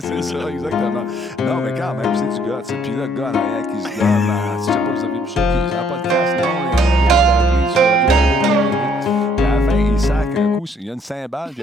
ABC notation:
X:1
M:4/4
L:1/8
Q:1/4=90
K:Fm
V:1 name="Bouzouki"
z8 | z8 | z2 C D E F2 C | E D4 z3 |]
V:2 name="Nylon-string guitar" clef=bass
F,,2 [A,EF]2 C,2 [A,EF]2 | D,2 [DEF]2 A,,2 [DEF]2 | F, F, F, F, F, F, F, F, | D, A, D, A, D, A, D, A, |]
V:3 name="Analog synth bass" clef=bass
z8 | z8 | F,,, z3 C,,4 | D,, z3 A,,,4 |]